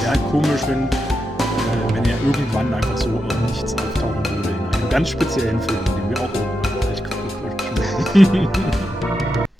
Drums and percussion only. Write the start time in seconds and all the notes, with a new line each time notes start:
0.14 kick, closed hi-hat
0.44 snare, closed hi-hat
0.62 closed hi-hat
0.92 kick, snare, closed hi-hat
1.10 kick, closed hi-hat
1.39 snare, closed hi-hat
1.57 snare
1.73 mid tom
1.89 floor tom
2.05 kick, crash
2.34 cross-stick, closed hi-hat
2.52 closed hi-hat
2.82 kick, cross-stick, closed hi-hat
3.01 kick, closed hi-hat
3.30 cross-stick, closed hi-hat
3.48 closed hi-hat
3.78 cross-stick, closed hi-hat
3.95 kick, closed hi-hat
4.25 cross-stick, closed hi-hat
4.43 closed hi-hat
4.73 kick, cross-stick, closed hi-hat
4.91 kick, closed hi-hat
5.20 cross-stick, closed hi-hat
5.39 closed hi-hat
5.69 cross-stick, closed hi-hat
5.86 kick, closed hi-hat
6.16 cross-stick, closed hi-hat
6.34 closed hi-hat
6.64 kick, cross-stick, closed hi-hat
6.82 kick, closed hi-hat
7.11 cross-stick, closed hi-hat
7.29 closed hi-hat
7.59 cross-stick, closed hi-hat
7.76 kick, closed hi-hat
8.06 cross-stick, closed hi-hat
8.24 closed hi-hat
8.54 kick, cross-stick, closed hi-hat
8.72 kick, snare
9.02 high tom
9.20 mid tom
9.34 mid tom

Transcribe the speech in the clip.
Wäre halt komisch, wenn, äh, wenn er irgendwann einfach so aus dem Nichts auftauchen würde in einem ganz speziellen Film, den wir auch irgendwann bald bequatschen werden.